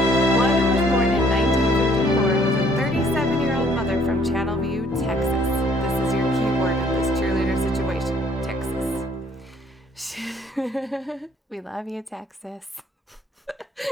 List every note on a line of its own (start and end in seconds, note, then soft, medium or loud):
0.00 1.13 C2 medium
0.00 1.15 C2 medium
0.00 1.15 C2 soft
0.00 1.17 C3 medium
0.00 1.15 G3 medium
0.00 1.16 G3 medium
0.00 0.25 C4 soft
0.00 1.15 C4 medium
0.00 2.95 C4 soft
0.00 0.74 E4 medium
0.00 1.17 G4 medium
0.00 0.35 C5 soft
0.00 0.76 E5 medium
0.00 0.77 E5 medium
0.09 1.74 G3 soft
0.09 0.52 C5 soft
0.36 0.79 C4 soft
0.36 0.89 C5 soft
0.63 1.06 G4 soft
0.63 2.33 G4 soft
0.77 1.20 F4 medium
0.77 1.18 F5 medium
0.89 1.17 C4 soft
1.17 2.01 C2 soft
1.17 2.02 C2 soft
1.17 2.02 C2 medium
1.17 3.00 C3 soft
1.17 2.93 G3 medium
1.17 2.79 A3 medium
1.17 2.93 C4 medium
1.17 2.04 E4 medium
1.17 2.79 G4 medium
1.17 2.02 E5 medium
1.17 2.03 E5 medium
1.45 1.92 C4 soft
1.74 5.65 G3 soft
1.74 2.21 A4 soft
2.03 2.95 D2 soft
2.03 2.52 C4 soft
2.03 2.62 D4 medium
2.03 2.64 A4 soft
2.03 2.97 D5 soft
2.33 2.83 G4 soft
2.33 4.24 G4 soft
2.65 2.96 C4 soft
2.65 3.00 A4 soft
2.95 4.63 E1 soft
2.95 4.88 E2 soft
2.95 4.63 E2 soft
2.95 4.96 E3 soft
2.95 4.63 G3 soft
2.95 4.66 B3 soft
2.95 4.51 B3 soft
2.95 3.89 E4 soft
2.95 4.48 G4 soft
2.95 3.91 E5 soft
2.95 3.92 E5 soft
3.27 3.80 B3 soft
3.27 3.92 B4 soft
3.60 5.05 E4 soft
3.60 4.12 B4 soft
3.92 4.45 B3 soft
3.92 4.58 B4 soft
4.25 4.79 G4 soft
4.25 5.12 G4 soft
4.58 4.92 B3 soft
4.58 4.96 B4 soft
4.91 8.96 C2 soft
4.91 8.96 C3 soft
4.91 8.96 G3 soft
4.91 8.95 C4 medium
4.91 8.97 C4 soft
4.91 8.96 E4 soft
4.91 8.97 E4 soft
4.91 8.97 C5 soft
4.98 9.03 C3 soft
4.98 9.03 C4 soft
5.06 9.10 E4 soft
5.12 9.17 G4 soft
5.20 9.24 C5 soft
5.27 9.31 G5 soft